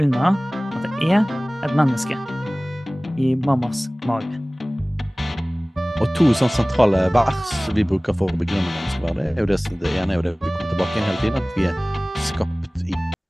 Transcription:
0.13 C3 G3 A4 B4 D5
0.32 A#4
0.52 C3 G3 C4 E4 G4
0.71 C3 A3 A#4
0.91 D5
1.09 C3 G3 A#4
1.28 C3 A#3 C4 E4 G4
1.48 A#4
1.67 C3 A#3 D5
1.86 C3 A3 A#4
2.05 G4
2.25 C3 G3 A#4
2.44 G2 D3 B4
2.86 G2 D3
3.04 G2 E3
3.43 G2 D3
3.63 D3 A3
4.02 D3 C4
4.21 D3 B3
4.60 D3 A3
4.79 G1
5.00 muted overdriven electric guitar stroke
5.18 D2 G3 B3 F4 A4
5.37 E2, muted overdriven electric guitar stroke
5.76 F2 D5
5.95 E2, muted overdriven electric guitar stroke
6.17 G3 B3 F4 A4
6.36 G3 B3 F4 A4 E5
6.45 G3 B3 F4 A4
6.54 C2 D5
6.75 B4, muted overdriven electric guitar stroke
6.94 E2 A4
7.12 G1 G4
7.31 muted overdriven electric guitar stroke
7.51 D2 G3 B3 F4 A4
7.70 E2, muted overdriven electric guitar stroke
8.10 F2
8.28 E2, muted overdriven electric guitar stroke
8.49 G3 B3 F4 A4
8.68 G3 B3 F4 A4
8.78 G3 B3 F4 A4
8.86 C2
9.08 muted overdriven electric guitar stroke
9.26 E2
9.44 G1
9.66 muted overdriven electric guitar stroke
9.84 D2 G3 B3 F4 A4
10.03 E2, muted overdriven electric guitar stroke
10.42 F2 D5
10.60 E2, muted overdriven electric guitar stroke
10.79 G3 B3 F4 A4
10.98 G3 B3 F4 A4 B4 C#5 E5
11.08 G3 B3 F4 A4
11.19 C2 D5
11.36 B4, muted overdriven electric guitar stroke
11.58 E2 A4
11.77 G1 G4
11.95 muted overdriven electric guitar stroke
12.15 D2 G3 B3 F4 A4
12.34 E2, muted overdriven electric guitar stroke
12.75 F2
12.93 E2 A5, muted overdriven electric guitar stroke

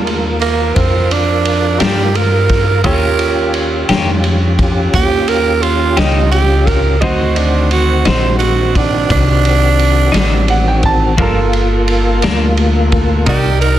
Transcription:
Already playing: D#2 F4 A#4 A5
0.07 ride
0.41 A#3, ride
0.75 F2 C4, kick, ride
1.11 D4, ride
1.45 ride
1.79 G2 F3 A#3 D4 G4, snare, ride
2.15 A#4, ride
2.49 kick, snare, ride
2.83 D#2 D#3 A#3 C#4 F4 G4 A#4 C#5, kick, ride
3.19 ride
3.54 ride
3.89 F2 D#3 A#3 C#4 G4, snare, ride
4.24 ride
4.59 kick, ride
4.94 D#2 G4, kick, ride
5.28 A#4, ride
5.62 F4, ride
5.97 C#2 D#3 A#3 C#4 D#4 G4, snare, ride
6.32 G4, ride
6.66 A#4, kick, ride
7.01 D2 D3 D#3 F#3 C4 D#4 F#4 C5 D#5, kick, ride
7.36 D4, ride
7.71 F#4, ride
8.05 A#1 D3 F#3 C4 D#4 C5, snare, ride
8.39 F#4, ride
8.75 D4, kick, ride
9.10 C2 D4, kick, ride
9.45 ride
9.79 ride
10.12 A1 D3 F#3 C4 D#4, ride
10.16 snare
10.48 F#5, ride
10.68 G5
10.83 A5, kick, ride
11.17 G1 G2 F3 A#3 D4 F4 A4, kick, ride
11.22 A#4
11.53 ride
11.88 ride
12.22 D2 G2 F3 A#3 D4, snare, ride
12.57 ride
12.92 kick, ride
13.26 C2 C3 G3 A#3 D#4 G4 A#4 D5, kick, ride
13.61 A#4, ride

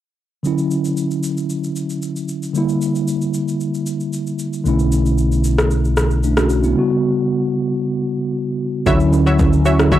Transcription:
0.43 D3 F#3 C#4, shaker
0.47 E4
0.58 shaker
0.71 shaker
0.85 shaker
0.97 shaker
1.11 shaker
1.23 shaker
1.37 shaker
1.50 shaker
1.64 shaker
1.76 shaker
1.90 shaker
2.02 shaker
2.16 shaker
2.28 shaker
2.43 shaker
2.53 D3 G3 A#3, shaker
2.58 E4
2.69 shaker
2.81 shaker
2.95 shaker
3.08 shaker
3.21 shaker
3.34 shaker
3.48 shaker
3.60 shaker
3.74 shaker
3.86 shaker
4.00 shaker
4.13 shaker
4.27 shaker
4.39 shaker
4.53 shaker
4.64 B1 D3 A3 C#4, shaker
4.68 E4
4.79 shaker
4.92 shaker
5.06 shaker
5.18 shaker
5.32 shaker
5.44 shaker
5.58 cross-stick, shaker
5.71 shaker
5.85 shaker
5.97 cross-stick, shaker
6.11 shaker
6.23 A3 D4, shaker
6.37 C#4 F#4, cross-stick, shaker
6.49 shaker
6.64 B3 E4, shaker
6.75 C#3 G3 B3
6.79 F#4
8.86 D2 D3 F#3 C#4 E4 F#4 C#5 E5, kick, low conga, shaker
9.00 shaker
9.13 low bongo, shaker
9.26 F#4 C#5 E5, shaker
9.39 kick, high bongo, shaker
9.53 shaker
9.65 F#4 C#5 E5, shaker
9.79 D3 F#3 C#4 E4, cross-stick, shaker
9.92 F#4 C#5 E5, kick, low conga, shaker

